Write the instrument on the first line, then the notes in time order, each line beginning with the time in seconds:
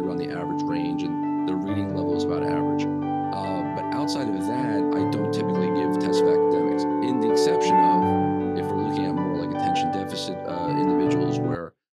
harp
Already playing: G2 D3 D4 G4 A4
0.03 B3
0.35 D4
0.70 G4
1.05 D4
1.23 E5
1.38 G4
1.68 G2 D5
1.89 D3
2.12 B3
2.35 D4
2.57 G4
2.81 B4
3.01 G4 G5
3.23 D4
3.43 G4 E5
3.64 D4
3.83 G4
4.02 B4
4.20 G4
4.39 D4
4.58 D3 D5
4.78 B3
4.98 A2 C5
5.17 F#3
5.36 A3
5.54 D4 C5
5.76 F#4
5.95 A4
6.15 F#4 B4
6.34 D4
6.53 F#4 C5
6.71 D4
6.90 F#4
7.10 A4
7.29 F#4 D5
7.47 D4
7.64 F#3 A5
7.83 A3
8.01 G2 G5
8.20 D3
8.40 B3
8.60 D4
8.78 G4
8.98 B4
9.17 D5 B5
9.36 B4
9.55 D5 G5
9.74 B4
9.93 D5
10.11 B4
10.30 G4
10.49 D4
10.67 D3 E5
10.86 B3
11.05 B2 D5
11.25 G3
11.44 B3